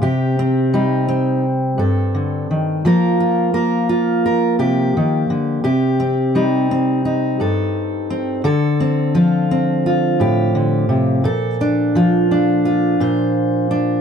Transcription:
\new Staff \with { instrumentName = "Steel-string acoustic guitar" } { \time 4/4 \key c \dorian \tempo 4 = 86 << { g'8 c'8 ees'8 c'4 a'4. | <bes f' bes'>8 f'8 bes'8 f'8 bes'8 g'4. | g'8 c'8 ees'8 c'8 ees'8 a'4 c'8 | a'8 c'8 f'8 c'8 f'8 g'4. |
a'8 d'8 f'8 d'8 f'8 c''4 d'8 | } \\ { c4 g4. g,8 d8 ees8 | f4 bes4. c8 ees8 d8 | c4 g4. g,4. | d4 f4. a,8 d8 c8 |
bes,4 f4. bes,4. | } >> }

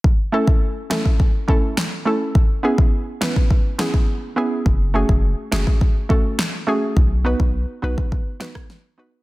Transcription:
<<
  \new Staff \with { instrumentName = "Synth pluck" } { \time 4/4 \key a \lydian \tempo 4 = 104 r8 <a cis' e' a'>8 r8 <a cis' e' a'>8 r8 <a cis' e' a'>8 r8 <a cis' e' a'>8 | r8 <b cis' e' gis'>8 r8 <b cis' e' b'>8 r8 <b cis' e' gis'>8 r8 <b cis' e' gis'>8 | r8 <a cis' fis' gis'>8 r8 <a cis' fis' gis'>8 r8 <a cis' fis' a'>8 r8 <a cis' fis' gis'>8 | r8 <b dis' fis' b'>8 r8 <b dis' fis' b'>8 r8 <b dis' fis' b'>8 r8 <b dis' fis' b'>8 | }
  \new Staff \with { instrumentName = "Sub bass" } { \clef bass \time 4/4 \key a \lydian r1 | r1 | fis,,8. fis,,8 r16 fis,,16 r2 r16 | b,,8. b,,8 r16 b,,16 r2 r16 | }
  \new DrumStaff \with { instrumentName = "Drums" } \drummode { \time 4/4 bd8. bd16 r8 <hc sn>16 bd16 bd8 bd8 <hc sn>4 | bd8. bd16 r8 <hc sn>16 bd16 bd8 <hc sn>16 bd16 r4 | bd8. bd16 r8 <hc sn>16 bd16 bd8 bd8 <hc sn>4 | bd8. bd16 r8. bd16 bd8 <hc sn>16 <bd ss>16 sn4 | }
>>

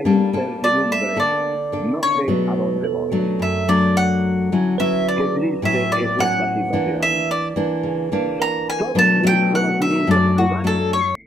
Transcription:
<<
  \new Staff \with { instrumentName = "Mandolin" } { \time 4/4 \key b \minor \tempo 4 = 108 r4 d''8 e''8 d''4. cis''8 | r2 e''8 d''8 fis''4~ | fis''8 e''8 d''8 r8 e''8 d''8 fis''4~ | fis''8 e''8 d''8 r4. ais''8 gis''8 |
a''8 g''8 fis''8 e''8 d''8 fis'8 a'8 cis''8 | }
  \new Staff \with { instrumentName = "Tine electric piano" } { \time 4/4 \key b \minor r1 | r4 a'2 r4 | r8 b'2 r4. | r2. ais'4~ |
ais'8 r2. r8 | }
  \new Staff \with { instrumentName = "Nylon-string guitar" } { \time 4/4 \key b \minor << { <bes d' a'>8 <bes d' a'>4. <bes d' a'>8 r8 <bes d' a'>4 | <fis a d'>4 r8 <fis a d'>4 <fis a d'>4. | <fis cis' e'>8 <fis cis' e'>4. <fis cis' e'>4 <fis cis' e'>4 | <e ais d'>4. <e ais d'>4 <e ais d'>4. |
<fis a d'>8 <fis a d'>4. <fis a d'>8 r8 <fis a d'>8 r8 | } \\ { g2 d2 | b,2 fis,2 | d2 a,2 | r2 cis4 r4 |
b,2 fis,2 | } >> }
>>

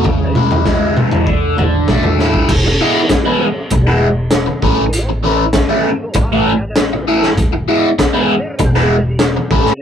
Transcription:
<<
  \new Staff \with { instrumentName = "Overdriven electric guitar" } { \time 4/4 \key e \mixolydian \tempo 4 = 98 cis8 e'8 gis8 e8 d8 d8 a8 e'8 | r8 <e gis b e'>16 r8 <e gis b e'>16 r8. <e gis b e'>16 r4 <e a cis' e'>16 r16 | r8 <e a cis' e'>16 r8 <e a cis' e'>16 r8. <e a cis' e'>16 r4 <e a cis' e'>16 r16 | r8 <e gis b e'>16 r8 <e gis b e'>16 r8. <e gis b e'>16 r4 <e a cis' e'>16 r16 | }
  \new Staff \with { instrumentName = "Upright bass" } { \clef bass \time 4/4 \key e \mixolydian cis,2 d,8 a,,4. | e,,8 r4. e,,4. a,,8~ | a,,4. r8 a,,2 | e,,8 r4. e,,4. a,,8 | }
  \new DrumStaff \with { instrumentName = "Drums" } \drummode { \time 4/4 <bd tomfh>8 toml16 tomfh16 <bd sn>8 toml16 tomfh16 bd8 tomfh8 <bd sn toml>16 tomfh16 sn16 bd16 | <cymc bd>4 <hh bd sn>4 <hh bd>4 <hh sn>8 bd8 | hh4 <hh bd sn>4 <hh bd>4 <hh sn>8. sn16 | <hh bd>4 <hh bd sn>4 <hh bd>16 sn8. <hh sn>8 bd16 sn16 | }
>>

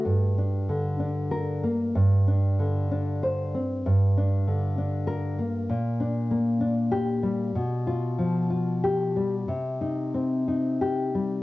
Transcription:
\new Staff \with { instrumentName = "Nylon-string guitar" } { \time 3/4 \key g \minor \tempo 4 = 95 << { r2 bes'4 | r2 c''4 | r2 bes'4 | r2 g'4 |
r2 g'4 | r2 g'4 | } \\ { g,8 d'8 d8 d'4 bes8 | g,8 d'8 d8 d'4 c'8 | g,8 d'8 d8 d'4 bes8 | bes,8 d'8 bes8 d'4 g8 |
b,8 f'8 f8 f'4 g8 | c8 ees'8 c'8 ees'4 g8 | } >> }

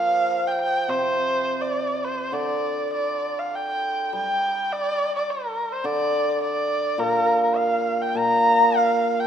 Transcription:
<<
  \new Staff \with { instrumentName = "Erhu" } { \time 2/4 \tempo 4 = 104 f''8. g''16 g''8 c''8~ | c''8. d''8. c''8 | d''4 d''8. f''16 | g''4 g''4 |
d''8. d''16 bes'8. c''16 | d''4 d''4 | bes'8. bes'16 f''8. g''16 | bes''4 f''8. g''16 | }
  \new Staff \with { instrumentName = "Hammered dulcimer" } { \clef bass \time 2/4 <bes, f>4. c8~ | c2 | d2~ | d4 g4~ |
g2 | d2 | bes,2 | bes,2 | }
>>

